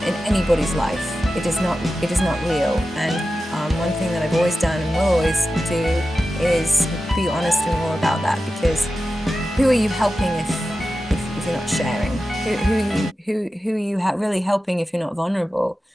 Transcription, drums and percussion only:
0.00 open hi-hat medium
0.31 kick medium
0.31 open hi-hat medium
0.61 snare loud
0.61 open hi-hat medium
0.92 open hi-hat medium
1.24 kick loud
1.24 open hi-hat medium
1.54 open hi-hat medium
1.85 snare loud
1.85 open hi-hat medium
2.15 kick medium
2.15 open hi-hat medium
2.46 open hi-hat medium
2.77 kick medium
2.77 open hi-hat medium
3.09 snare medium
3.09 open hi-hat medium
3.40 open hi-hat medium
3.70 kick loud
3.70 open hi-hat medium
4.01 snare soft
4.01 open hi-hat medium
4.32 snare loud
4.32 open hi-hat medium
4.63 kick medium
4.63 open hi-hat medium
4.94 open hi-hat medium
5.26 kick medium
5.26 open hi-hat soft
5.56 snare loud
5.56 open hi-hat medium
5.87 open hi-hat medium
6.18 kick loud
6.18 open hi-hat medium
6.49 open hi-hat medium
6.80 snare loud
6.80 open hi-hat medium
7.11 kick medium
7.11 open hi-hat medium
7.42 open hi-hat medium
7.72 kick medium
7.72 open hi-hat medium
8.03 snare loud
8.03 open hi-hat medium
8.35 open hi-hat medium
8.65 kick loud
8.65 crash loud
8.96 open hi-hat medium
9.27 snare loud
9.27 open hi-hat medium
9.43 snare soft
9.57 kick medium
9.57 open hi-hat medium
9.88 open hi-hat medium
10.19 kick medium
10.19 open hi-hat medium
10.49 snare loud
10.49 open hi-hat medium
10.81 open hi-hat medium
11.11 kick loud
11.11 open hi-hat medium
11.42 open hi-hat medium
11.72 snare loud
11.72 open hi-hat medium
12.03 kick medium
12.03 open hi-hat medium
12.34 open hi-hat medium
12.64 kick medium
12.64 open hi-hat medium
12.96 snare loud
12.96 open hi-hat medium

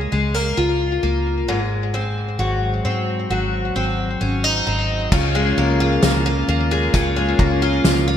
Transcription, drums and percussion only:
5.12 kick loud
5.12 crash medium
6.02 snare loud
6.02 closed hi-hat medium
6.02 tambourine medium
6.94 kick loud
6.94 closed hi-hat medium
7.39 kick loud
7.84 snare loud
7.84 closed hi-hat medium
7.84 tambourine medium

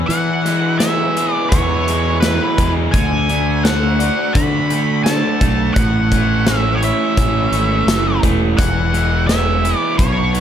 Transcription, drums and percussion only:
0.10 closed hi-hat medium
0.46 snare soft
0.46 closed hi-hat medium
0.80 snare medium
0.80 closed hi-hat medium
1.17 closed hi-hat medium
1.52 kick loud
1.52 closed hi-hat medium
1.88 closed hi-hat medium
2.22 snare loud
2.22 closed hi-hat medium
2.58 kick medium
2.58 closed hi-hat medium
2.94 kick loud
2.94 closed hi-hat medium
3.29 closed hi-hat medium
3.65 snare loud
3.65 closed hi-hat medium
4.00 closed hi-hat medium
4.35 kick loud
4.35 closed hi-hat medium
4.70 closed hi-hat medium
5.06 snare loud
5.06 closed hi-hat medium
5.41 kick medium
5.41 closed hi-hat medium
5.76 kick loud
5.76 closed hi-hat medium
6.12 kick medium
6.12 closed hi-hat medium
6.47 snare loud
6.47 closed hi-hat medium
6.83 closed hi-hat medium
7.17 kick medium
7.17 closed hi-hat medium
7.53 closed hi-hat medium
7.88 snare loud
7.88 closed hi-hat medium
8.23 kick medium
8.23 closed hi-hat medium
8.59 kick loud
8.59 closed hi-hat medium
8.94 closed hi-hat medium
9.29 snare loud
9.29 closed hi-hat medium
9.65 closed hi-hat medium
9.99 kick loud
9.99 closed hi-hat medium
10.35 closed hi-hat medium

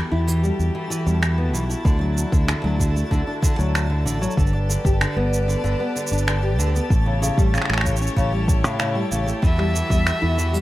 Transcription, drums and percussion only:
0.28 shaker medium
0.44 shaker soft
0.60 shaker soft
0.92 shaker medium
1.07 shaker soft
1.23 finger snap medium
1.23 shaker soft
1.55 shaker medium
1.70 shaker soft
1.85 kick loud
1.85 shaker soft
2.18 shaker medium
2.32 kick loud
2.32 shaker soft
2.48 finger snap medium
2.48 shaker soft
2.80 kick medium
2.80 shaker medium
2.97 shaker soft
3.11 kick medium
3.11 shaker soft
3.43 kick loud
3.43 shaker medium
3.60 shaker soft
3.75 finger snap medium
3.75 shaker soft
4.07 shaker medium
4.23 shaker soft
4.31 shaker soft
4.37 kick loud
4.37 shaker soft
4.47 shaker soft
4.70 shaker medium
4.85 kick loud
4.85 shaker soft
5.01 finger snap medium
5.01 shaker soft
5.34 shaker medium
5.49 shaker soft
5.65 shaker soft
5.97 shaker medium
6.07 shaker medium
6.13 shaker soft
6.18 shaker soft
6.28 finger snap medium
6.28 shaker soft
6.60 shaker medium
6.76 shaker soft
6.90 kick loud
6.90 shaker soft
7.23 shaker medium
7.38 kick loud
7.38 shaker soft
7.54 finger snap soft
7.54 shaker soft
7.58 finger snap soft
7.62 finger snap medium
7.65 finger snap medium
7.70 finger snap medium
7.73 finger snap medium
7.78 finger snap medium
7.81 finger snap medium
7.81 kick medium
7.86 shaker medium
7.97 shaker medium
8.02 shaker soft
8.07 shaker soft
8.17 kick medium
8.17 shaker soft
8.48 kick loud
8.48 shaker medium
8.64 shaker soft
8.80 finger snap medium
8.80 shaker soft
9.12 shaker medium
9.28 shaker soft
9.43 kick loud
9.43 shaker soft
9.59 finger snap soft
9.76 shaker medium
9.90 kick loud
9.90 shaker soft
10.07 finger snap medium
10.07 shaker soft
10.39 shaker medium
10.54 shaker soft

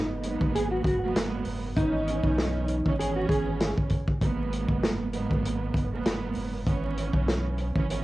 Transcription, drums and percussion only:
0.23 closed hi-hat medium
0.41 kick loud
0.55 closed hi-hat loud
0.84 kick loud
0.84 closed hi-hat medium
1.15 snare loud
1.15 closed hi-hat medium
1.44 open hi-hat medium
1.76 kick loud
1.76 closed hi-hat medium
2.08 closed hi-hat medium
2.24 kick loud
2.38 snare loud
2.38 closed hi-hat medium
2.68 closed hi-hat medium
2.86 kick loud
3.00 closed hi-hat loud
3.29 kick loud
3.29 closed hi-hat medium
3.61 snare loud
3.61 closed hi-hat medium
3.78 kick medium
3.90 kick medium
3.90 closed hi-hat medium
4.08 kick medium
4.22 kick loud
4.22 closed hi-hat medium
4.53 closed hi-hat medium
4.69 kick loud
4.83 snare loud
4.83 closed hi-hat medium
5.13 closed hi-hat medium
5.31 kick loud
5.45 closed hi-hat loud
5.74 kick loud
5.74 closed hi-hat medium
6.05 snare loud
6.05 closed hi-hat medium
6.35 open hi-hat medium
6.66 kick loud
6.66 closed hi-hat medium
6.97 closed hi-hat medium
7.13 kick loud
7.28 snare loud
7.28 closed hi-hat medium
7.58 closed hi-hat medium
7.76 kick loud
7.90 closed hi-hat loud

